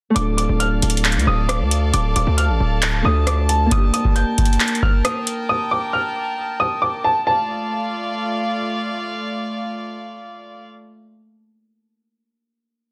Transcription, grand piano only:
0, 0, Header, 1, 2, 480
1, 0, Start_track
1, 0, Tempo, 444444
1, 171, Time_signature, 4, 2, 24, 8
1, 13953, End_track
2, 0, Start_track
2, 0, Title_t, "Grand piano"
2, 0, Program_c, 0, 0
2, 169, Note_on_c, 0, 86, 93
2, 385, Note_off_c, 0, 86, 0
2, 405, Note_on_c, 0, 86, 80
2, 623, Note_off_c, 0, 86, 0
2, 647, Note_on_c, 0, 89, 90
2, 1100, Note_off_c, 0, 89, 0
2, 1375, Note_on_c, 0, 87, 83
2, 1589, Note_off_c, 0, 87, 0
2, 1606, Note_on_c, 0, 86, 79
2, 2059, Note_off_c, 0, 86, 0
2, 2090, Note_on_c, 0, 86, 89
2, 2306, Note_off_c, 0, 86, 0
2, 2331, Note_on_c, 0, 86, 84
2, 2546, Note_off_c, 0, 86, 0
2, 2566, Note_on_c, 0, 89, 76
2, 3245, Note_off_c, 0, 89, 0
2, 3296, Note_on_c, 0, 87, 86
2, 3509, Note_off_c, 0, 87, 0
2, 3536, Note_on_c, 0, 86, 73
2, 3749, Note_off_c, 0, 86, 0
2, 3769, Note_on_c, 0, 81, 78
2, 3986, Note_off_c, 0, 81, 0
2, 4016, Note_on_c, 0, 87, 83
2, 4230, Note_off_c, 0, 87, 0
2, 4250, Note_on_c, 0, 87, 82
2, 4466, Note_off_c, 0, 87, 0
2, 4489, Note_on_c, 0, 91, 81
2, 4941, Note_off_c, 0, 91, 0
2, 5214, Note_on_c, 0, 89, 80
2, 5428, Note_off_c, 0, 89, 0
2, 5452, Note_on_c, 0, 87, 82
2, 5903, Note_off_c, 0, 87, 0
2, 5932, Note_on_c, 0, 87, 93
2, 6147, Note_off_c, 0, 87, 0
2, 6170, Note_on_c, 0, 86, 85
2, 6386, Note_off_c, 0, 86, 0
2, 6407, Note_on_c, 0, 89, 79
2, 7086, Note_off_c, 0, 89, 0
2, 7126, Note_on_c, 0, 87, 87
2, 7344, Note_off_c, 0, 87, 0
2, 7363, Note_on_c, 0, 86, 78
2, 7582, Note_off_c, 0, 86, 0
2, 7607, Note_on_c, 0, 81, 85
2, 7825, Note_off_c, 0, 81, 0
2, 7849, Note_on_c, 0, 81, 86
2, 9247, Note_off_c, 0, 81, 0
2, 13953, End_track
0, 0, End_of_file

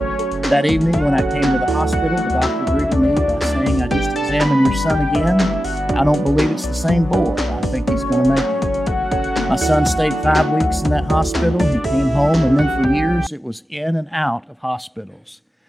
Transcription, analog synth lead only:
0, 0, Header, 1, 2, 480
1, 0, Start_track
1, 0, Tempo, 495868
1, 1864, Time_signature, 4, 2, 24, 8
1, 12843, End_track
2, 0, Start_track
2, 0, Title_t, "Analog synth lead"
2, 0, Program_c, 0, 81
2, 0, Note_on_c, 0, 73, 100
2, 625, Note_off_c, 0, 73, 0
2, 906, Note_on_c, 0, 78, 108
2, 1826, Note_off_c, 0, 78, 0
2, 1865, Note_on_c, 0, 78, 112
2, 2345, Note_on_c, 0, 76, 99
2, 2359, Note_off_c, 0, 78, 0
2, 2824, Note_on_c, 0, 74, 101
2, 2839, Note_off_c, 0, 76, 0
2, 3298, Note_off_c, 0, 74, 0
2, 3304, Note_on_c, 0, 74, 100
2, 3639, Note_off_c, 0, 74, 0
2, 3784, Note_on_c, 0, 79, 115
2, 4007, Note_off_c, 0, 79, 0
2, 4024, Note_on_c, 0, 81, 106
2, 4264, Note_on_c, 0, 83, 115
2, 4278, Note_off_c, 0, 81, 0
2, 4744, Note_on_c, 0, 79, 111
2, 4758, Note_off_c, 0, 83, 0
2, 4984, Note_on_c, 0, 76, 101
2, 4998, Note_off_c, 0, 79, 0
2, 5464, Note_on_c, 0, 78, 100
2, 5479, Note_off_c, 0, 76, 0
2, 5944, Note_off_c, 0, 78, 0
2, 7624, Note_on_c, 0, 73, 108
2, 8585, Note_on_c, 0, 78, 126
2, 8600, Note_off_c, 0, 73, 0
2, 9299, Note_off_c, 0, 78, 0
2, 9305, Note_on_c, 0, 78, 116
2, 10946, Note_off_c, 0, 78, 0
2, 11225, Note_on_c, 0, 74, 95
2, 11464, Note_on_c, 0, 76, 108
2, 11479, Note_off_c, 0, 74, 0
2, 12178, Note_off_c, 0, 76, 0
2, 12184, Note_on_c, 0, 78, 106
2, 12424, Note_on_c, 0, 79, 115
2, 12438, Note_off_c, 0, 78, 0
2, 12843, Note_off_c, 0, 79, 0
2, 12843, End_track
0, 0, End_of_file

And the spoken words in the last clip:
That evening, when I came to the hospital, the doctor greeted me by saying, I just examined your son again. I don't believe it's the same boy. I think he's going to make it. My son stayed five weeks in that hospital. He came home, and then for years it was in and out of hospitals